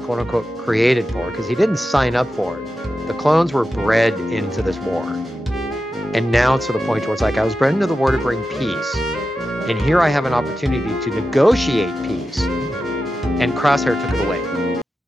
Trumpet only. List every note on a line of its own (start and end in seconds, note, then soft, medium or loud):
0.00 0.24 G#4 medium
0.22 0.37 A#4 medium
0.36 0.59 C5 medium
0.58 0.70 C#5 medium
0.68 0.81 G#4 medium
0.68 0.73 A#4 medium
0.80 0.92 A#4 medium
0.91 1.15 G#4 medium
1.13 1.33 A#4 medium
1.36 1.57 C5 medium
1.56 2.01 C#5 medium
2.00 2.12 C5 medium
2.10 2.34 A#4 medium
2.32 2.44 G#4 medium
2.42 2.53 C5 medium
2.54 2.73 C5 medium
2.76 2.87 C#5 medium
2.85 3.51 C5 medium
3.75 3.87 A#4 loud
3.86 4.09 C5 medium
4.08 4.18 C#5 medium
4.16 4.40 A#4 loud
4.38 4.49 G#4 medium
4.48 4.59 G4 medium
4.60 4.69 F4 medium
4.68 4.76 D#4 medium
4.75 5.25 F4 medium
5.49 5.73 G4 loud
5.71 5.94 G#4 medium
5.93 6.05 A#4 loud
6.04 6.27 G#4 medium
6.26 6.39 G4 loud
6.38 6.48 G#4 loud
6.47 6.60 A#4 medium
6.58 6.78 C5 loud
6.77 7.19 C#5 loud
7.19 7.44 G4 loud
7.42 7.64 G#4 loud
7.63 7.75 A#4 medium
7.74 7.95 G#4 medium
7.96 8.06 G4 medium
8.05 8.20 G#4 loud
8.18 8.23 A#4 medium
8.18 8.25 C5 medium
8.24 8.31 A#4 medium
8.30 8.53 C5 loud
8.52 8.58 C#5 medium
8.56 8.66 D#5 medium
8.64 8.95 C#5 loud
8.93 9.16 A#4 loud
9.14 9.37 C5 loud
9.36 9.47 C#5 loud
9.47 9.71 C#5 medium
9.69 9.81 C5 loud
9.80 9.91 A#4 loud
9.89 10.12 G#4 medium
10.13 10.24 C5 medium
10.22 10.55 A#4 loud
10.66 10.88 G4 loud
10.86 11.08 G#4 loud
11.09 11.21 A#4 medium
11.20 11.31 G#4 medium
11.29 11.51 G4 medium
11.50 12.15 F4 loud
12.37 12.50 A#4 loud
12.48 12.70 C5 loud
12.71 12.83 C#5 medium
12.82 13.04 A#4 loud
13.02 13.26 G#4 medium
13.25 13.48 G4 loud
13.47 13.59 F4 medium
13.59 13.70 G4 medium
13.68 14.13 F4 loud
14.11 14.24 A#4 loud
14.23 14.45 C5 loud
14.44 14.57 C#5 loud
14.56 14.75 A#4 loud
14.76 14.82 G#4 loud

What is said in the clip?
quote unquote created for because he didn't sign up for it. The clones were bred into Mhm. this war. And now it's to the point where it's like I was bred into the war to bring peace. And here I have an opportunity to negotiate peace. Mhm. And Crosshair took it away.